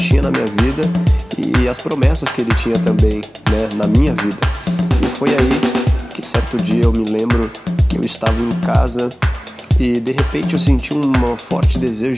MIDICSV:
0, 0, Header, 1, 2, 480
1, 0, Start_track
1, 0, Tempo, 480000
1, 108, Time_signature, 4, 2, 24, 8
1, 11911, End_track
2, 0, Start_track
2, 0, Title_t, "Drums"
2, 109, Note_on_c, 9, 36, 120
2, 109, Note_on_c, 9, 42, 92
2, 209, Note_off_c, 9, 36, 0
2, 209, Note_off_c, 9, 42, 0
2, 230, Note_on_c, 9, 42, 37
2, 230, Note_on_c, 9, 48, 60
2, 330, Note_off_c, 9, 42, 0
2, 330, Note_off_c, 9, 48, 0
2, 350, Note_on_c, 9, 39, 66
2, 350, Note_on_c, 9, 42, 37
2, 450, Note_off_c, 9, 39, 0
2, 450, Note_off_c, 9, 42, 0
2, 469, Note_on_c, 9, 42, 39
2, 569, Note_off_c, 9, 42, 0
2, 589, Note_on_c, 9, 36, 106
2, 589, Note_on_c, 9, 39, 116
2, 589, Note_on_c, 9, 42, 93
2, 689, Note_off_c, 9, 36, 0
2, 689, Note_off_c, 9, 39, 0
2, 689, Note_off_c, 9, 42, 0
2, 709, Note_on_c, 9, 42, 40
2, 809, Note_off_c, 9, 42, 0
2, 829, Note_on_c, 9, 42, 67
2, 829, Note_on_c, 9, 48, 86
2, 929, Note_off_c, 9, 42, 0
2, 929, Note_off_c, 9, 48, 0
2, 949, Note_on_c, 9, 42, 41
2, 949, Note_on_c, 9, 48, 87
2, 1049, Note_off_c, 9, 42, 0
2, 1049, Note_off_c, 9, 48, 0
2, 1069, Note_on_c, 9, 36, 121
2, 1069, Note_on_c, 9, 42, 94
2, 1169, Note_off_c, 9, 36, 0
2, 1169, Note_off_c, 9, 42, 0
2, 1190, Note_on_c, 9, 42, 39
2, 1290, Note_off_c, 9, 42, 0
2, 1310, Note_on_c, 9, 42, 67
2, 1410, Note_off_c, 9, 42, 0
2, 1430, Note_on_c, 9, 42, 41
2, 1530, Note_off_c, 9, 42, 0
2, 1549, Note_on_c, 9, 36, 102
2, 1549, Note_on_c, 9, 39, 109
2, 1549, Note_on_c, 9, 42, 94
2, 1649, Note_off_c, 9, 36, 0
2, 1649, Note_off_c, 9, 39, 0
2, 1649, Note_off_c, 9, 42, 0
2, 1669, Note_on_c, 9, 42, 40
2, 1769, Note_off_c, 9, 42, 0
2, 1789, Note_on_c, 9, 42, 67
2, 1889, Note_off_c, 9, 42, 0
2, 1909, Note_on_c, 9, 42, 41
2, 2009, Note_off_c, 9, 42, 0
2, 2028, Note_on_c, 9, 42, 96
2, 2029, Note_on_c, 9, 36, 118
2, 2128, Note_off_c, 9, 42, 0
2, 2129, Note_off_c, 9, 36, 0
2, 2149, Note_on_c, 9, 42, 41
2, 2249, Note_off_c, 9, 42, 0
2, 2269, Note_on_c, 9, 39, 66
2, 2269, Note_on_c, 9, 42, 38
2, 2369, Note_off_c, 9, 39, 0
2, 2369, Note_off_c, 9, 42, 0
2, 2389, Note_on_c, 9, 42, 42
2, 2489, Note_off_c, 9, 42, 0
2, 2509, Note_on_c, 9, 36, 104
2, 2509, Note_on_c, 9, 39, 120
2, 2509, Note_on_c, 9, 42, 98
2, 2609, Note_off_c, 9, 36, 0
2, 2609, Note_off_c, 9, 39, 0
2, 2609, Note_off_c, 9, 42, 0
2, 2629, Note_on_c, 9, 42, 43
2, 2729, Note_off_c, 9, 42, 0
2, 2749, Note_on_c, 9, 42, 67
2, 2749, Note_on_c, 9, 48, 84
2, 2849, Note_off_c, 9, 42, 0
2, 2849, Note_off_c, 9, 48, 0
2, 2869, Note_on_c, 9, 42, 42
2, 2869, Note_on_c, 9, 48, 90
2, 2969, Note_off_c, 9, 42, 0
2, 2969, Note_off_c, 9, 48, 0
2, 2989, Note_on_c, 9, 36, 116
2, 2989, Note_on_c, 9, 42, 94
2, 3089, Note_off_c, 9, 36, 0
2, 3089, Note_off_c, 9, 42, 0
2, 3109, Note_on_c, 9, 42, 40
2, 3209, Note_off_c, 9, 42, 0
2, 3230, Note_on_c, 9, 42, 69
2, 3330, Note_off_c, 9, 42, 0
2, 3350, Note_on_c, 9, 42, 43
2, 3450, Note_off_c, 9, 42, 0
2, 3469, Note_on_c, 9, 36, 99
2, 3470, Note_on_c, 9, 39, 108
2, 3470, Note_on_c, 9, 42, 95
2, 3569, Note_off_c, 9, 36, 0
2, 3570, Note_off_c, 9, 39, 0
2, 3570, Note_off_c, 9, 42, 0
2, 3590, Note_on_c, 9, 42, 41
2, 3690, Note_off_c, 9, 42, 0
2, 3710, Note_on_c, 9, 42, 69
2, 3810, Note_off_c, 9, 42, 0
2, 3830, Note_on_c, 9, 42, 43
2, 3830, Note_on_c, 9, 48, 66
2, 3930, Note_off_c, 9, 42, 0
2, 3930, Note_off_c, 9, 48, 0
2, 3949, Note_on_c, 9, 36, 122
2, 3950, Note_on_c, 9, 42, 100
2, 4049, Note_off_c, 9, 36, 0
2, 4050, Note_off_c, 9, 42, 0
2, 4070, Note_on_c, 9, 42, 39
2, 4070, Note_on_c, 9, 48, 63
2, 4170, Note_off_c, 9, 42, 0
2, 4170, Note_off_c, 9, 48, 0
2, 4190, Note_on_c, 9, 39, 70
2, 4190, Note_on_c, 9, 42, 39
2, 4290, Note_off_c, 9, 39, 0
2, 4290, Note_off_c, 9, 42, 0
2, 4310, Note_on_c, 9, 42, 41
2, 4410, Note_off_c, 9, 42, 0
2, 4429, Note_on_c, 9, 36, 104
2, 4430, Note_on_c, 9, 39, 117
2, 4430, Note_on_c, 9, 42, 99
2, 4529, Note_off_c, 9, 36, 0
2, 4530, Note_off_c, 9, 39, 0
2, 4530, Note_off_c, 9, 42, 0
2, 4550, Note_on_c, 9, 42, 43
2, 4650, Note_off_c, 9, 42, 0
2, 4670, Note_on_c, 9, 42, 69
2, 4670, Note_on_c, 9, 48, 83
2, 4770, Note_off_c, 9, 42, 0
2, 4770, Note_off_c, 9, 48, 0
2, 4790, Note_on_c, 9, 42, 44
2, 4790, Note_on_c, 9, 48, 85
2, 4890, Note_off_c, 9, 42, 0
2, 4890, Note_off_c, 9, 48, 0
2, 4909, Note_on_c, 9, 36, 123
2, 4909, Note_on_c, 9, 38, 61
2, 4909, Note_on_c, 9, 42, 97
2, 5009, Note_off_c, 9, 36, 0
2, 5009, Note_off_c, 9, 38, 0
2, 5009, Note_off_c, 9, 42, 0
2, 5030, Note_on_c, 9, 38, 59
2, 5030, Note_on_c, 9, 42, 43
2, 5130, Note_off_c, 9, 38, 0
2, 5130, Note_off_c, 9, 42, 0
2, 5150, Note_on_c, 9, 42, 70
2, 5250, Note_off_c, 9, 42, 0
2, 5270, Note_on_c, 9, 38, 70
2, 5270, Note_on_c, 9, 42, 43
2, 5370, Note_off_c, 9, 38, 0
2, 5370, Note_off_c, 9, 42, 0
2, 5389, Note_on_c, 9, 36, 102
2, 5389, Note_on_c, 9, 38, 84
2, 5389, Note_on_c, 9, 39, 116
2, 5389, Note_on_c, 9, 42, 95
2, 5489, Note_off_c, 9, 36, 0
2, 5489, Note_off_c, 9, 38, 0
2, 5489, Note_off_c, 9, 39, 0
2, 5489, Note_off_c, 9, 42, 0
2, 5510, Note_on_c, 9, 38, 78
2, 5510, Note_on_c, 9, 42, 40
2, 5610, Note_off_c, 9, 38, 0
2, 5610, Note_off_c, 9, 42, 0
2, 5630, Note_on_c, 9, 38, 102
2, 5630, Note_on_c, 9, 42, 72
2, 5730, Note_off_c, 9, 38, 0
2, 5730, Note_off_c, 9, 42, 0
2, 5749, Note_on_c, 9, 38, 95
2, 5749, Note_on_c, 9, 42, 44
2, 5849, Note_off_c, 9, 38, 0
2, 5849, Note_off_c, 9, 42, 0
2, 5869, Note_on_c, 9, 36, 117
2, 5869, Note_on_c, 9, 42, 93
2, 5969, Note_off_c, 9, 36, 0
2, 5969, Note_off_c, 9, 42, 0
2, 5989, Note_on_c, 9, 42, 39
2, 6089, Note_off_c, 9, 42, 0
2, 6109, Note_on_c, 9, 42, 36
2, 6209, Note_off_c, 9, 42, 0
2, 6229, Note_on_c, 9, 42, 40
2, 6329, Note_off_c, 9, 42, 0
2, 6349, Note_on_c, 9, 36, 116
2, 6349, Note_on_c, 9, 39, 116
2, 6349, Note_on_c, 9, 42, 94
2, 6449, Note_off_c, 9, 36, 0
2, 6449, Note_off_c, 9, 39, 0
2, 6449, Note_off_c, 9, 42, 0
2, 6469, Note_on_c, 9, 42, 41
2, 6569, Note_off_c, 9, 42, 0
2, 6589, Note_on_c, 9, 42, 67
2, 6589, Note_on_c, 9, 48, 78
2, 6689, Note_off_c, 9, 42, 0
2, 6689, Note_off_c, 9, 48, 0
2, 6709, Note_on_c, 9, 42, 41
2, 6709, Note_on_c, 9, 48, 79
2, 6809, Note_off_c, 9, 42, 0
2, 6809, Note_off_c, 9, 48, 0
2, 6828, Note_on_c, 9, 42, 96
2, 6829, Note_on_c, 9, 36, 117
2, 6928, Note_off_c, 9, 42, 0
2, 6929, Note_off_c, 9, 36, 0
2, 6948, Note_on_c, 9, 42, 40
2, 7048, Note_off_c, 9, 42, 0
2, 7068, Note_on_c, 9, 42, 69
2, 7168, Note_off_c, 9, 42, 0
2, 7188, Note_on_c, 9, 42, 41
2, 7288, Note_off_c, 9, 42, 0
2, 7308, Note_on_c, 9, 39, 116
2, 7308, Note_on_c, 9, 42, 92
2, 7309, Note_on_c, 9, 36, 116
2, 7408, Note_off_c, 9, 39, 0
2, 7408, Note_off_c, 9, 42, 0
2, 7409, Note_off_c, 9, 36, 0
2, 7428, Note_on_c, 9, 42, 38
2, 7528, Note_off_c, 9, 42, 0
2, 7548, Note_on_c, 9, 42, 67
2, 7648, Note_off_c, 9, 42, 0
2, 7668, Note_on_c, 9, 42, 41
2, 7668, Note_on_c, 9, 48, 63
2, 7768, Note_off_c, 9, 42, 0
2, 7768, Note_off_c, 9, 48, 0
2, 7788, Note_on_c, 9, 36, 127
2, 7788, Note_on_c, 9, 42, 91
2, 7888, Note_off_c, 9, 36, 0
2, 7888, Note_off_c, 9, 42, 0
2, 7908, Note_on_c, 9, 42, 38
2, 7908, Note_on_c, 9, 48, 55
2, 8008, Note_off_c, 9, 42, 0
2, 8008, Note_off_c, 9, 48, 0
2, 8028, Note_on_c, 9, 42, 35
2, 8128, Note_off_c, 9, 42, 0
2, 8149, Note_on_c, 9, 42, 38
2, 8249, Note_off_c, 9, 42, 0
2, 8268, Note_on_c, 9, 39, 121
2, 8268, Note_on_c, 9, 42, 92
2, 8269, Note_on_c, 9, 36, 124
2, 8368, Note_off_c, 9, 39, 0
2, 8368, Note_off_c, 9, 42, 0
2, 8369, Note_off_c, 9, 36, 0
2, 8389, Note_on_c, 9, 42, 39
2, 8489, Note_off_c, 9, 42, 0
2, 8509, Note_on_c, 9, 42, 63
2, 8509, Note_on_c, 9, 48, 75
2, 8609, Note_off_c, 9, 42, 0
2, 8609, Note_off_c, 9, 48, 0
2, 8629, Note_on_c, 9, 42, 40
2, 8629, Note_on_c, 9, 48, 76
2, 8729, Note_off_c, 9, 42, 0
2, 8729, Note_off_c, 9, 48, 0
2, 8748, Note_on_c, 9, 36, 122
2, 8749, Note_on_c, 9, 42, 90
2, 8848, Note_off_c, 9, 36, 0
2, 8849, Note_off_c, 9, 42, 0
2, 8869, Note_on_c, 9, 42, 39
2, 8969, Note_off_c, 9, 42, 0
2, 8989, Note_on_c, 9, 42, 68
2, 9089, Note_off_c, 9, 42, 0
2, 9109, Note_on_c, 9, 42, 40
2, 9209, Note_off_c, 9, 42, 0
2, 9228, Note_on_c, 9, 36, 120
2, 9229, Note_on_c, 9, 39, 117
2, 9229, Note_on_c, 9, 42, 85
2, 9328, Note_off_c, 9, 36, 0
2, 9329, Note_off_c, 9, 39, 0
2, 9329, Note_off_c, 9, 42, 0
2, 9349, Note_on_c, 9, 42, 37
2, 9449, Note_off_c, 9, 42, 0
2, 9469, Note_on_c, 9, 42, 65
2, 9569, Note_off_c, 9, 42, 0
2, 9588, Note_on_c, 9, 42, 41
2, 9688, Note_off_c, 9, 42, 0
2, 9708, Note_on_c, 9, 36, 126
2, 9709, Note_on_c, 9, 42, 91
2, 9808, Note_off_c, 9, 36, 0
2, 9809, Note_off_c, 9, 42, 0
2, 9829, Note_on_c, 9, 42, 36
2, 9929, Note_off_c, 9, 42, 0
2, 9949, Note_on_c, 9, 42, 34
2, 10049, Note_off_c, 9, 42, 0
2, 10069, Note_on_c, 9, 42, 38
2, 10169, Note_off_c, 9, 42, 0
2, 10188, Note_on_c, 9, 36, 125
2, 10188, Note_on_c, 9, 39, 118
2, 10188, Note_on_c, 9, 42, 86
2, 10288, Note_off_c, 9, 36, 0
2, 10288, Note_off_c, 9, 39, 0
2, 10288, Note_off_c, 9, 42, 0
2, 10309, Note_on_c, 9, 42, 37
2, 10409, Note_off_c, 9, 42, 0
2, 10428, Note_on_c, 9, 42, 64
2, 10428, Note_on_c, 9, 48, 73
2, 10528, Note_off_c, 9, 42, 0
2, 10528, Note_off_c, 9, 48, 0
2, 10549, Note_on_c, 9, 42, 38
2, 10549, Note_on_c, 9, 48, 78
2, 10649, Note_off_c, 9, 42, 0
2, 10649, Note_off_c, 9, 48, 0
2, 10668, Note_on_c, 9, 36, 127
2, 10668, Note_on_c, 9, 42, 85
2, 10768, Note_off_c, 9, 36, 0
2, 10768, Note_off_c, 9, 42, 0
2, 10788, Note_on_c, 9, 42, 39
2, 10888, Note_off_c, 9, 42, 0
2, 10908, Note_on_c, 9, 42, 63
2, 11008, Note_off_c, 9, 42, 0
2, 11028, Note_on_c, 9, 42, 38
2, 11128, Note_off_c, 9, 42, 0
2, 11148, Note_on_c, 9, 36, 120
2, 11148, Note_on_c, 9, 39, 120
2, 11148, Note_on_c, 9, 42, 86
2, 11248, Note_off_c, 9, 36, 0
2, 11248, Note_off_c, 9, 39, 0
2, 11248, Note_off_c, 9, 42, 0
2, 11268, Note_on_c, 9, 42, 38
2, 11368, Note_off_c, 9, 42, 0
2, 11388, Note_on_c, 9, 42, 64
2, 11488, Note_off_c, 9, 42, 0
2, 11508, Note_on_c, 9, 42, 39
2, 11508, Note_on_c, 9, 48, 60
2, 11608, Note_off_c, 9, 42, 0
2, 11608, Note_off_c, 9, 48, 0
2, 11628, Note_on_c, 9, 36, 126
2, 11629, Note_on_c, 9, 42, 87
2, 11728, Note_off_c, 9, 36, 0
2, 11729, Note_off_c, 9, 42, 0
2, 11749, Note_on_c, 9, 42, 36
2, 11749, Note_on_c, 9, 48, 58
2, 11849, Note_off_c, 9, 42, 0
2, 11849, Note_off_c, 9, 48, 0
2, 11868, Note_on_c, 9, 42, 33
2, 11911, Note_off_c, 9, 42, 0
2, 11911, End_track
0, 0, End_of_file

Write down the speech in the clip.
tinha na minha vida e as promessas que Ele tinha também, né, na minha vida. E foi aí que certo dia eu me lembro que eu estava em casa e de repente eu senti um forte desejo